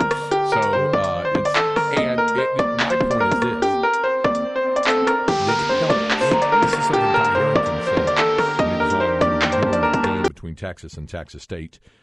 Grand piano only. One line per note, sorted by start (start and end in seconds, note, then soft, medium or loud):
0.00 0.29 A#4 medium
0.31 0.51 G4 medium
0.52 0.71 A#4 medium
0.73 0.92 C5 medium
0.94 1.23 D5 medium
1.25 1.44 C5 medium
1.45 1.55 D5 medium
1.55 1.75 A4 loud
1.76 1.95 A#4 medium
1.97 2.16 D#5 medium
2.18 2.37 A#4 medium
2.38 2.57 C5 medium
2.59 2.88 D5 medium
2.90 3.09 C5 medium
3.11 3.20 D5 medium
3.20 3.60 A#4 medium
3.62 3.81 G4 loud
3.83 4.02 A#4 medium
4.04 4.23 C5 medium
4.24 4.54 D5 medium
4.56 4.75 C5 medium
4.76 4.86 D5 medium
4.86 5.06 A4 medium
5.07 5.26 A#4 medium
5.28 5.47 G4 medium
5.48 5.68 A#4 medium
5.69 5.88 C5 medium
5.90 6.19 D5 medium
6.21 6.40 C5 medium
6.42 6.51 D5 medium
6.52 6.91 A#4 medium
6.93 7.12 G4 loud
7.14 7.33 A#4 loud
7.35 7.54 C5 medium
7.56 7.85 D5 loud
7.87 8.06 C5 medium
8.07 8.17 D5 medium
8.18 8.37 A4 loud
8.38 8.57 A#4 medium
8.59 8.78 D#5 medium
8.80 8.99 A#4 medium
9.00 9.19 C5 medium
9.21 9.50 D5 medium
9.53 9.71 C5 medium
9.73 9.82 D5 medium
9.83 10.22 A#4 medium
10.24 10.28 G4 medium